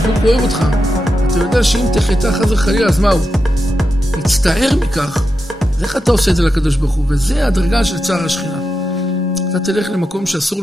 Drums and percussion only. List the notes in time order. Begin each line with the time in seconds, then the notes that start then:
0.04 cross-stick, closed hi-hat
0.16 kick, closed hi-hat
0.27 closed hi-hat
0.39 cross-stick, open hi-hat
0.50 closed hi-hat
0.61 kick, closed hi-hat
0.73 cross-stick, closed hi-hat
0.84 open hi-hat
0.95 closed hi-hat
1.07 kick, cross-stick, closed hi-hat
1.18 closed hi-hat
1.29 open hi-hat
1.41 cross-stick, closed hi-hat
1.52 kick, closed hi-hat
1.64 closed hi-hat
1.75 cross-stick, open hi-hat
1.86 closed hi-hat
1.98 kick, closed hi-hat
2.09 cross-stick, closed hi-hat
2.20 open hi-hat
2.32 closed hi-hat
2.43 kick, cross-stick, closed hi-hat
2.54 closed hi-hat
2.66 open hi-hat
2.77 cross-stick, closed hi-hat
2.89 kick, closed hi-hat
3.00 closed hi-hat
3.11 cross-stick, open hi-hat
3.23 closed hi-hat
3.34 kick, closed hi-hat
3.45 cross-stick, closed hi-hat
3.57 open hi-hat
3.68 closed hi-hat
3.79 kick, cross-stick, closed hi-hat
3.91 closed hi-hat
4.02 open hi-hat
4.14 cross-stick, closed hi-hat
4.25 kick, closed hi-hat
4.36 closed hi-hat
4.48 cross-stick, open hi-hat
4.59 closed hi-hat
4.70 kick, closed hi-hat
4.82 cross-stick, closed hi-hat
4.93 open hi-hat
5.05 closed hi-hat
5.16 kick, cross-stick, closed hi-hat
5.27 closed hi-hat
5.39 open hi-hat
5.50 cross-stick, closed hi-hat
5.61 kick, closed hi-hat
5.73 closed hi-hat
5.84 cross-stick, open hi-hat
5.96 closed hi-hat
6.07 kick, closed hi-hat
6.18 cross-stick, closed hi-hat
6.29 kick